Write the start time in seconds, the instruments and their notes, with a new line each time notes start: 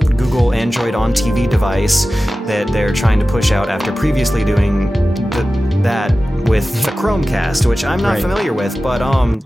0.00 analog synth bass G1, analog polysynth G3 A#3 D4 F4 A4, string machine A#3 G4 F5 A5, kick, closed hi-hat
0.39 analog synth bass G1, kick, closed hi-hat
0.60 closed hi-hat
0.77 soft synth lead C5, clap, closed hi-hat
0.98 analog synth bass G1
1.14 analog polysynth G3 A#3 D4 F4 G4, closed hi-hat
1.36 closed hi-hat
1.53 analog synth bass G1, soft synth lead A#4, kick, closed hi-hat
1.74 analog synth bass G1
1.91 closed hi-hat
2.12 analog synth bass G1, closed hi-hat
2.29 soft synth lead A4, clap, closed hi-hat
2.50 closed hi-hat
2.67 analog synth bass F1, closed hi-hat
2.88 closed hi-hat
3.04 analog synth bass G1, analog polysynth G3 A#3 D4 F4 A4, soft synth lead C5, string machine G5, kick, closed hi-hat
3.43 analog synth bass G1, kick, closed hi-hat
3.64 closed hi-hat
3.81 soft synth lead D5, clap, closed hi-hat
4.02 analog synth bass G1
4.18 analog polysynth G3 A#3 D4 F4 A4, closed hi-hat
4.40 closed hi-hat
4.57 analog synth bass G1, kick, closed hi-hat
4.95 analog synth bass F2, kick, closed hi-hat
5.16 analog synth bass C2, closed hi-hat
5.33 analog synth bass C2, clap, closed hi-hat
5.54 closed hi-hat
5.71 analog synth bass G2, closed hi-hat
5.92 closed hi-hat
6.07 analog synth bass F1, analog polysynth G3 C4 D#4 F4 A#4, string machine D#5 F5 G5, kick, closed hi-hat
6.47 analog synth bass F1, kick, closed hi-hat
6.68 closed hi-hat
6.85 clap, closed hi-hat
7.06 analog synth bass F1
7.22 analog polysynth G3 C4 D#4 F4 A#4, closed hi-hat
7.44 closed hi-hat
7.61 analog synth bass F1, kick, closed hi-hat
7.82 analog synth bass F1
7.99 closed hi-hat
8.20 analog synth bass F1, closed hi-hat
8.37 clap, closed hi-hat
8.58 closed hi-hat
8.75 analog synth bass D#1, closed hi-hat
8.96 closed hi-hat
9.11 analog synth bass C2, analog polysynth C4 D4 E4 A4 A#4, string machine D5 E5, kick, closed hi-hat